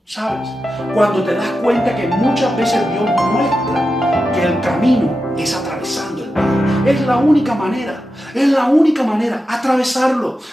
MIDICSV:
0, 0, Header, 1, 2, 480
1, 0, Start_track
1, 0, Key_signature, 0, "major"
1, 0, Tempo, 498753
1, 281, Time_signature, 3, 2, 24, 8
1, 1245, Tempo, 477707
1, 4125, Tempo, 515021
1, 4605, Tempo, 566572
1, 6045, Tempo, 506757
1, 7916, End_track
2, 0, Start_track
2, 0, Title_t, "Grand piano"
2, 0, Program_c, 0, 0
2, 266, Note_on_c, 0, 79, 68
2, 280, Note_on_c, 0, 36, 44
2, 448, Control_c, 0, 64, 127
2, 618, Note_on_c, 0, 76, 65
2, 632, Note_off_c, 0, 79, 0
2, 747, Note_off_c, 0, 36, 0
2, 755, Note_on_c, 0, 60, 39
2, 763, Note_on_c, 0, 64, 39
2, 763, Note_on_c, 0, 67, 42
2, 776, Control_c, 0, 64, 0
2, 859, Note_on_c, 0, 74, 66
2, 874, Note_off_c, 0, 76, 0
2, 1202, Note_off_c, 0, 60, 0
2, 1206, Note_off_c, 0, 64, 0
2, 1206, Note_off_c, 0, 67, 0
2, 1210, Note_off_c, 0, 74, 0
2, 1224, Note_on_c, 0, 74, 71
2, 1236, Note_on_c, 0, 60, 34
2, 1245, Note_on_c, 0, 64, 33
2, 1247, Note_on_c, 0, 67, 37
2, 1593, Note_off_c, 0, 74, 0
2, 1593, Note_on_c, 0, 76, 65
2, 1676, Note_off_c, 0, 60, 0
2, 1681, Note_off_c, 0, 64, 0
2, 1682, Note_off_c, 0, 67, 0
2, 1707, Note_on_c, 0, 77, 80
2, 1715, Note_off_c, 0, 76, 0
2, 1724, Note_on_c, 0, 36, 49
2, 1888, Control_c, 0, 64, 127
2, 2070, Note_on_c, 0, 81, 84
2, 2076, Note_off_c, 0, 77, 0
2, 2191, Note_on_c, 0, 79, 75
2, 2198, Note_off_c, 0, 36, 0
2, 2204, Note_off_c, 0, 81, 0
2, 2207, Note_on_c, 0, 59, 45
2, 2215, Note_on_c, 0, 62, 47
2, 2215, Note_on_c, 0, 67, 48
2, 2574, Note_off_c, 0, 79, 0
2, 2577, Note_on_c, 0, 77, 90
2, 2660, Note_off_c, 0, 59, 0
2, 2664, Note_off_c, 0, 62, 0
2, 2664, Note_off_c, 0, 67, 0
2, 2688, Note_on_c, 0, 79, 84
2, 2699, Note_off_c, 0, 77, 0
2, 2702, Note_on_c, 0, 59, 44
2, 2705, Note_on_c, 0, 62, 49
2, 2709, Note_on_c, 0, 67, 48
2, 2710, Control_c, 0, 64, 0
2, 3029, Note_on_c, 0, 77, 85
2, 3039, Note_off_c, 0, 79, 0
2, 3116, Note_off_c, 0, 59, 0
2, 3118, Note_off_c, 0, 62, 0
2, 3120, Note_off_c, 0, 67, 0
2, 3137, Note_on_c, 0, 84, 108
2, 3148, Note_off_c, 0, 77, 0
2, 3156, Note_on_c, 0, 36, 59
2, 3156, Note_on_c, 0, 60, 42
2, 3162, Note_on_c, 0, 64, 42
2, 3163, Note_on_c, 0, 67, 38
2, 3355, Control_c, 0, 64, 127
2, 3479, Note_on_c, 0, 81, 90
2, 3491, Note_off_c, 0, 84, 0
2, 3585, Note_off_c, 0, 60, 0
2, 3587, Note_off_c, 0, 64, 0
2, 3588, Note_off_c, 0, 67, 0
2, 3611, Note_off_c, 0, 36, 0
2, 3625, Note_on_c, 0, 41, 56
2, 3626, Note_on_c, 0, 60, 41
2, 3628, Note_on_c, 0, 64, 38
2, 3636, Control_c, 0, 64, 0
2, 3637, Note_on_c, 0, 69, 42
2, 3722, Note_on_c, 0, 79, 86
2, 3740, Note_off_c, 0, 81, 0
2, 3836, Control_c, 0, 64, 127
2, 3981, Note_on_c, 0, 77, 84
2, 3986, Note_off_c, 0, 79, 0
2, 4086, Note_off_c, 0, 60, 0
2, 4087, Note_off_c, 0, 64, 0
2, 4091, Note_off_c, 0, 69, 0
2, 4092, Note_on_c, 0, 76, 80
2, 4107, Note_on_c, 0, 59, 38
2, 4108, Note_on_c, 0, 43, 53
2, 4111, Note_off_c, 0, 41, 0
2, 4113, Note_on_c, 0, 62, 35
2, 4116, Note_off_c, 0, 77, 0
2, 4120, Note_on_c, 0, 67, 40
2, 4136, Control_c, 0, 64, 0
2, 4214, Note_on_c, 0, 74, 70
2, 4227, Note_off_c, 0, 76, 0
2, 4299, Control_c, 0, 64, 127
2, 4560, Note_off_c, 0, 59, 0
2, 4562, Note_off_c, 0, 62, 0
2, 4565, Note_off_c, 0, 67, 0
2, 4570, Note_on_c, 0, 72, 67
2, 4583, Note_off_c, 0, 43, 0
2, 4586, Note_on_c, 0, 36, 47
2, 4591, Note_off_c, 0, 74, 0
2, 4612, Control_c, 0, 64, 0
2, 4805, Control_c, 0, 64, 127
2, 5063, Note_off_c, 0, 36, 0
2, 5072, Note_on_c, 0, 60, 41
2, 5074, Note_on_c, 0, 64, 41
2, 5080, Note_on_c, 0, 67, 38
2, 5543, Note_off_c, 0, 60, 0
2, 5544, Note_off_c, 0, 64, 0
2, 5546, Note_off_c, 0, 67, 0
2, 5572, Note_on_c, 0, 60, 32
2, 5575, Note_on_c, 0, 64, 33
2, 5576, Note_on_c, 0, 67, 41
2, 5594, Control_c, 0, 64, 0
2, 5806, Note_off_c, 0, 72, 0
2, 6005, Note_off_c, 0, 60, 0
2, 6007, Note_off_c, 0, 64, 0
2, 6008, Note_off_c, 0, 67, 0
2, 6028, Note_on_c, 0, 36, 80
2, 6033, Note_on_c, 0, 43, 66
2, 6036, Note_on_c, 0, 52, 73
2, 6036, Note_on_c, 0, 55, 70
2, 6040, Note_on_c, 0, 60, 65
2, 6044, Note_on_c, 0, 64, 75
2, 6205, Control_c, 0, 64, 127
2, 6302, Note_off_c, 0, 36, 0
2, 6305, Note_off_c, 0, 43, 0
2, 6307, Note_off_c, 0, 52, 0
2, 6307, Note_off_c, 0, 55, 0
2, 6309, Note_off_c, 0, 60, 0
2, 6312, Note_off_c, 0, 64, 0
2, 6399, Control_c, 0, 64, 0
2, 7916, End_track
0, 0, End_of_file